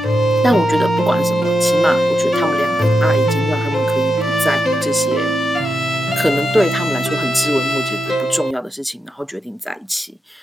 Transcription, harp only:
\new Staff \with { instrumentName = "Harp" } { \time 6/8 \key c \mixolydian \tempo 4. = 43 a,8 f8 a8 f'8 c'8 f'8 | a,8 e8 a8 e'8 c'8 e'8 | c8 g8 e'8 g'8 e'8 g'8 | }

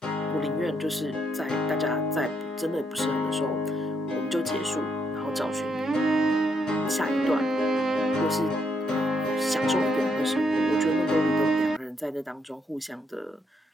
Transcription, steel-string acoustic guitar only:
\new Staff \with { instrumentName = "Steel-string acoustic guitar" } { \time 4/4 \key aes \major \tempo 4 = 81 <aes, ees aes c' ees' aes'>4. <aes c' ees' aes'>8 <aes, ees aes c' ees' aes'>4 <aes c' ees' aes'>4 | <aes, ees aes c' ees' aes'>4. <aes c' ees' aes'>8 <aes, ees aes c' ees' aes'>2 | <aes, ees aes c' ees' aes'>8 <aes c' ees' aes'>8 <aes, ees aes c' ees' aes'>16 <aes c' ees' aes'>16 <aes c' ees' aes'>16 <aes c' ees' aes'>8 <aes c' ees' aes'>16 <aes c' ees' aes'>16 <aes c' ees' aes'>16 <aes, ees aes c' ees' aes'>8 <aes c' ees' aes'>8 | <aes, ees aes c' ees' aes'>8 <aes c' ees' aes'>8 <aes, ees aes c' ees' aes'>16 <aes c' ees' aes'>16 <aes c' ees' aes'>16 <aes c' ees' aes'>8 <aes c' ees' aes'>16 <aes c' ees' aes'>16 <aes c' ees' aes'>16 <aes, ees aes c' ees' aes'>8 <aes c' ees' aes'>8 | }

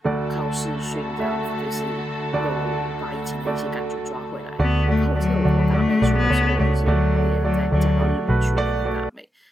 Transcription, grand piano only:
<<
  \new Staff \with { instrumentName = "Grand piano" } { \time 4/4 \key d \major \tempo 4 = 106 <a fis' d''>2 <a fis' e''>2 | <a fis' d''>2 <a fis' d''>2 | <a fis' d''>8 <a fis' d''>8 <a fis' d''>8 <a fis' d''>8 <a fis' d''>8 <a fis' d''>8 <a fis' cis''>8 <a fis' d''>8 | <a fis' d''>8 <a fis' d''>8 <a fis' d''>8 <a fis' d''>8 <a fis' d''>8 <a fis' b'>8 <a fis' d''>8 <a fis' d''>8 | }
  \new Staff \with { instrumentName = "Grand piano" } { \clef bass \time 4/4 \key d \major <d, d>1 | <d, d>1 | d4. r2 r8 | d4. r2 r8 | }
>>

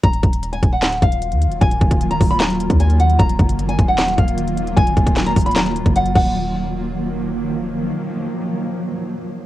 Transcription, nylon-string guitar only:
\new Staff \with { instrumentName = "Nylon-string guitar" } { \time 4/4 \key ees \minor \tempo 4 = 152 bes''4~ bes''16 aes''8 ges''8. f''4. | aes''4~ aes''16 bes''8 ces'''16 bes''4 aes''8 ges''8 | bes''4~ bes''16 aes''8 ges''8. f''4. | aes''4~ aes''16 bes''8 ces'''16 bes''4 ges''8 ges''8~ |
ges''2. r4 | r1 | }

